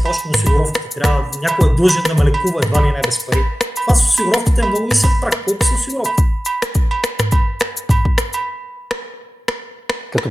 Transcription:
0.05 high agogo
0.18 shaker
0.34 finger snap, cross-stick, mid tom, shaker
0.46 kick, high agogo, shaker
0.74 finger snap, cross-stick, shaker
0.91 shaker
1.04 finger snap, kick, cross-stick, high agogo, shaker
1.33 shaker
1.47 high agogo, shaker
1.61 kick, shaker
1.88 high agogo, shaker
2.05 finger snap, cross-stick, shaker
2.18 kick, shaker
2.34 high agogo
2.47 shaker
2.62 finger snap, cross-stick, mid tom, shaker
2.74 kick, high agogo, shaker
3.03 finger snap, cross-stick, shaker
3.20 shaker
3.32 finger snap, kick, cross-stick, high agogo, shaker
3.61 finger snap, cross-stick, shaker
3.76 high agogo, shaker
3.89 kick, shaker
4.17 high agogo, shaker
4.34 finger snap, cross-stick, shaker
4.46 kick, shaker
4.63 high agogo
4.75 shaker
4.91 finger snap, cross-stick, mid tom, shaker
5.03 kick, high agogo, shaker
5.31 finger snap, cross-stick, shaker
5.48 shaker
5.61 finger snap, kick, cross-stick, high agogo, shaker
5.90 shaker
6.04 high agogo, shaker
6.18 kick, shaker
6.45 high agogo, shaker
6.62 finger snap, cross-stick, shaker
6.75 kick, shaker
6.91 high agogo
7.04 finger snap, cross-stick, shaker
7.19 finger snap, cross-stick, mid tom, shaker
7.31 kick, high agogo, shaker
7.60 finger snap, cross-stick, shaker
7.77 shaker
7.89 kick, mid tom, high agogo, shaker
8.05 kick
8.18 finger snap, cross-stick, shaker
8.33 high agogo, shaker
8.91 finger snap, cross-stick
9.48 finger snap, cross-stick
9.89 finger snap, cross-stick
10.18 finger snap, cross-stick

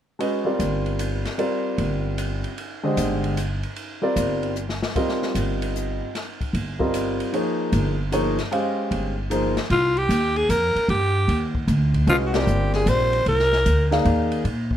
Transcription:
0.19 G#3 C#4 F#4 B4 D#5, ride
0.45 G3 C4 F4 A#4 D5
0.59 G1, hi-hat pedal, ride
0.86 ride
0.99 hi-hat pedal, ride
1.25 snare, ride
1.38 G3 C4 F4 A#4 D5, ride
1.78 G1, ride
2.18 hi-hat pedal, ride
2.44 ride
2.58 ride
2.83 D3 G#3 G4 C5 D#5
2.97 G1, hi-hat pedal, ride
3.24 ride
3.37 hi-hat pedal, ride
3.63 ride
3.76 ride
4.02 G3 C4 F4 A#4 D5
4.16 G1, hi-hat pedal, ride
4.43 ride
4.56 hi-hat pedal
4.69 snare
4.83 snare
4.96 G3 C4 F4 A#4 D#5, kick, ride
5.09 snare
5.22 snare
5.35 G1, hi-hat pedal, ride
5.62 ride
5.75 hi-hat pedal
6.15 snare, ride
6.41 kick, ride
6.53 G1, ride
6.79 G3 C4 F4 A#4 D#5, kick
6.94 hi-hat pedal, ride
7.20 ride
7.33 F3 A#3 D#4 G#4 C#5, ride
7.72 G1, hi-hat pedal, ride
8.12 F3 A#3 D#4 G#4 C#5, hi-hat pedal, ride
8.38 snare, ride
8.51 G#3 C#4 G4 C5 F5, ride
8.91 G1, ride
9.30 F3 A#3 D#4 G#4 C5, hi-hat pedal, ride
9.57 snare, ride
9.70 C2 F4, ride
9.97 G4, ride
10.09 D#2, hi-hat pedal, ride
10.36 G#4, ride
10.49 F2 A#4, hi-hat pedal, ride
10.75 muted upright bass stroke, ride
10.88 G2 G4, ride
11.28 D#2, ride
11.55 kick
11.68 D2, hi-hat pedal, ride
11.94 kick, ride
12.07 C2 G#3 C#4 F4 F#4 B4 D#5, ride
12.26 F#4
12.34 G3 C4 F4 G4 A#4 D5, snare, ride
12.47 G1, hi-hat pedal
12.73 G#4, snare, ride
12.86 A#1 C5, hi-hat pedal, ride
13.13 ride
13.26 C2 A#4, ride
13.39 snare
13.53 snare
13.66 D2, hi-hat pedal, ride
13.91 A#3 D#4 G#4 D5 F5, snare, ride
14.05 D#2, ride
14.32 ride
14.45 A#2, ride
14.71 kick

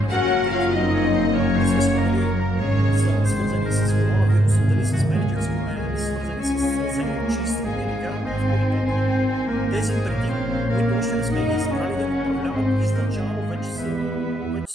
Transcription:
0.10 F#1 F#2 F#3 A#3 C#4 F#4 A#4 F#5
0.52 C#4 F4 F5
0.72 C4 D#4 D#5
0.94 C#5
1.15 C5
1.34 A#3 C#4 A#4 C#5
1.56 C5
1.78 C#5
1.96 F#3 A#3 A#4 D#5
2.18 C#5
2.40 A#4
2.59 G#1 G#2 D#3 G#3 A#3 C#4 G#4 C#5
2.69 G#2
2.77 G#2
2.85 G#2
2.92 G#2
3.00 G#2
3.15 G#2
3.23 G#2 G#3 C4 C5
3.31 G#2
3.38 G#2
3.46 G#2
3.53 G#2
3.61 G#2
3.65 G#2 A#4
3.76 G#2
3.84 G#2 G#4
3.92 G#2
3.99 G#2
4.07 G#2
4.14 G#2
4.22 G#2
4.29 G#2 A#4
4.37 G#2
4.45 G#2
4.51 G#2 G#4
4.60 G#2
4.68 G#2
4.76 G#2
4.84 G#2
4.92 G#2 F#4
4.99 G#2
5.12 C#2 F3 G#3 F4 G#4 C#5 F5 G#5
5.32 A#3 F4 A#4 C#5 G#5
5.36 A#4
5.55 F4 C#5 G#5
5.75 C#2 G#3 F4 G#4 C#5 D#5 G#5
5.96 F4 C#5 G#5
6.18 F4 C#5 G#5
6.39 C#2 C#4 F4 C#5 G#5
6.59 F4 C#5 F5 G#5
6.80 F4 C#5 D#5 G#5
7.00 C#2 A#3 F4 A#4 C#5 F5 G#5
7.21 F4 C#5 G#5
7.41 F4 C#5 D#5 G#5
7.62 G#1 D#3 G#3 C4 D#4 G#4 C5 F5 G#5
7.83 D#4 C5 G#5
8.04 D#4 C5 G#5
8.24 G#1 C4 D#4 C5 D#5 G#5
8.45 D#4 C5 F5 G#5
8.67 D#4 C5 D#5 G#5
8.85 G#1 C4 D#4 C5 G#5
9.07 D#4 C5 G#5
9.28 D#4 C5 G#5
9.47 G#1 A#3 D#4 A#4 C5 G#5
9.68 D#4 C5 G#5
9.89 G#3 D#4 G#4 C5 G#5
10.08 A#1 C#3 A#3 A#4 C#5 F5
10.28 C3 C4 A#4 C5 C#5 F5
10.49 A#4 C#5 F5
10.70 A#1 A#3 A#4 C#5 F5
10.90 A#4 C#5 F5
11.09 A#4 C#5 F5
11.30 F#1 D#4 A#4 C#5 D#5 F#5
11.50 A#4 C#5 F#5
11.71 C#4 A#4 C#5 F#5
11.91 F#1 C#4 A#4 C#5 F#5
12.13 A#4 C#5 F#5
12.32 A#4 C#5 F#5
12.51 G#1 D#3 G#3 C4 G#4 C5 D#5
12.72 G#4 D#5
12.93 A#3 G#4 A#4 D#5
13.13 G#1 G#3 G#4 D#5 F5
13.36 G#4 D#5
13.56 C4 G#4 C5 D#5
13.76 E2 E3 B3 G#4 B4 E5
13.97 G#4 B4 E5
14.19 G#4 B4 E5
14.40 E2 G#4 B4 E5 F#5
14.61 G#4 B4 E5

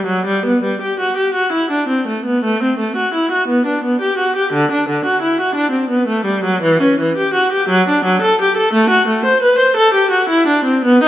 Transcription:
0.06 F#3
0.26 G3
0.46 B3
0.64 G3
0.81 G4
1.00 F#4
1.16 G4
1.34 F#4
1.52 E4
1.71 D4
1.88 C4
2.08 A3
2.25 B3
2.44 A3
2.63 C4
2.79 A3
2.96 F#4
3.14 E4
3.31 F#4
3.48 B3
3.66 D4
3.84 B3
4.01 G4
4.18 F#4
4.36 G4
4.53 D3
4.72 D4
4.89 D3
5.05 F#4
5.22 E4
5.41 F#4
5.55 D4
5.71 C4
5.89 B3
6.08 A3
6.25 G3
6.44 F#3
6.62 E3
6.81 C#4
7.00 E3
7.17 G4
7.34 F#4
7.52 G4
7.69 F#3
7.89 D4
8.04 F#3
8.22 A4
8.41 G4
8.57 A4
8.73 A3
8.90 F#4
9.07 A3
9.25 C5
9.42 B4
9.58 C5
9.77 A4
9.94 G4
10.10 F#4
10.29 E4
10.47 D4
10.65 C4
10.85 B3
11.03 D#4

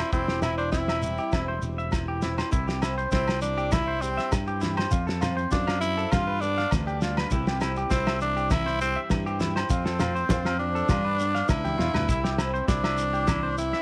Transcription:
Already playing: E3 G3 C4 E4
0.00 C5
0.12 E1 E3 C4 E4, kick, shekere
0.28 G4, snare
0.42 C4 E4, snare, low agogo, shekere
0.58 D4 C5, shekere
0.72 C4 E4, kick, snare, shekere
0.88 E5, snare, low agogo
1.01 G3 C4, shekere
1.18 G4, shekere
1.32 E1 C4 E4, kick, snare, low agogo, shekere
1.48 C5
1.62 E1 E4, shekere
1.78 E5, shekere
1.91 E3 E4, kick, snare, low agogo, shekere
2.08 G4
2.21 C4 E4, snare, shekere
2.38 C5, snare, low agogo, shekere
2.51 C2 C3 E4, kick, muted conga, shekere
2.67 G4, snare, shekere
2.82 C4 E4, snare, low agogo, shekere
2.98 C5, shekere
3.12 C2 C4 E4, kick, snare, shekere
3.28 snare, low agogo, shekere
3.42 G3 D4, muted conga, shekere
3.58 G4, shekere
3.72 E4, kick, snare, muted conga, high conga, low agogo, shekere
3.88 C5
4.02 C4 G4, muted conga, shekere
4.17 E5, snare, shekere
4.32 G2 E4, kick, snare, high conga, low agogo, shekere
4.47 G4, shekere
4.61 E4 G4, snare, high conga, shekere
4.77 C5, snare, low agogo, shekere
4.91 F2 F4, kick, muted conga, shekere
5.07 A4, snare, shekere
5.21 C4 F4, snare, low conga, low agogo, shekere
5.37 C5, shekere
5.51 F#2 D4 F4, kick, snare, high conga, shekere
5.67 F5, snare, low agogo, shekere
5.81 F3 E4, muted conga, shekere
5.98 A4, shekere
6.11 G2 F4, kick, snare, muted conga, high conga, low conga, low agogo, shekere
6.27 B4
6.41 B3 D4, muted conga, shekere
6.58 F5, snare, shekere
6.71 D2 D4, kick, snare, high conga, low agogo, shekere
6.87 G4, shekere
7.01 G3 F4, snare, shekere
7.17 B4, snare, low agogo, shekere
7.31 C2 C3 E3 C4 E4 G4, kick, muted conga, shekere
7.46 G4, snare, shekere
7.61 C4 E4, snare, low agogo, shekere
7.76 G4, shekere
7.90 C2 C4 E4, kick, snare, shekere
8.06 E5, snare, low agogo, shekere
8.21 E3 D4, muted conga, shekere
8.37 G4, shekere
8.50 G2 E4, kick, snare, muted conga, high conga, low agogo, shekere
8.66 C5, snare
8.81 C4 G4, muted conga, shekere
8.96 E5
9.10 G2 E4, kick, snare, high conga, low agogo, shekere
9.26 G4, shekere
9.40 E4 G4, snare, high conga, shekere
9.56 C5, snare, low agogo, shekere
9.69 F2 C4 F4, kick, muted conga, shekere
9.85 A4, snare, shekere
10.00 A3 F4, snare, low conga, low agogo, shekere
10.15 C5, shekere
10.29 F2 C4 F4, kick, snare, high conga, shekere
10.45 F5, snare, low agogo, shekere
10.59 F3 D4, muted conga
10.75 A4, shekere
10.89 G2 F4, kick, snare, muted conga, high conga, low conga, low agogo, shekere
11.05 B4
11.19 B3, muted conga, shekere
11.35 F5, snare, shekere
11.49 C#2 D4 E4, kick, snare, high conga, low agogo, shekere
11.64 G4, high conga, shekere
11.78 E2 G3 F4, snare, low conga
11.94 D2 B4, snare, low conga, low agogo, shekere
12.08 C2 C3 E4, kick, muted conga, shekere
12.24 G4, snare, shekere
12.38 C4 E4, snare, low agogo, shekere
12.54 C5, shekere
12.68 C2 D4 E4, kick, snare, shekere
12.84 E5, snare, low agogo, shekere
12.98 E3, muted conga, shekere
13.13 G4, shekere
13.27 G2 E4, kick, snare, muted conga, high conga, low agogo, shekere
13.43 C5
13.58 C4 E4, muted conga, shekere
13.73 E5, snare, shekere

